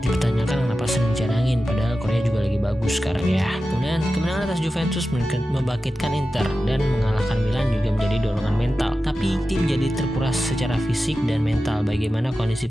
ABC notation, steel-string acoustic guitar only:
X:1
M:4/4
L:1/8
Q:1/4=76
K:D
V:1 name="Steel-string acoustic guitar"
[B,,F,CDF] [B,,F,CDF] [B,,F,CDF] [CDF] [F,DF] [CDF]2 [CDF] | [D,F,A,FA] [D,F,A,FA] [D,F,A,FA] [A,FA] [F,A,FA] [A,FA]2 [A,FA] | [G,DEB] [G,DEB] [G,DEB] [DEB] [G,DEB] [DEB]2 [DEB] | [A,,E,A,CEA] [A,,E,A,CEA] [A,,E,A,CEA] [A,CEA] [E,A,EF] [A,EF]2 [A,EF] |]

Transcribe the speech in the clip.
dipertanyakan kenapa sering dicadangin padahal Korea juga lagi bagus sekarang ya. Kemudian kemenangan atas Juventus membangkitkan Inter dan mengalahkan Milan juga menjadi dorongan mental. Tapi tim jadi terkuras secara fisik dan mental bagaimana kondisi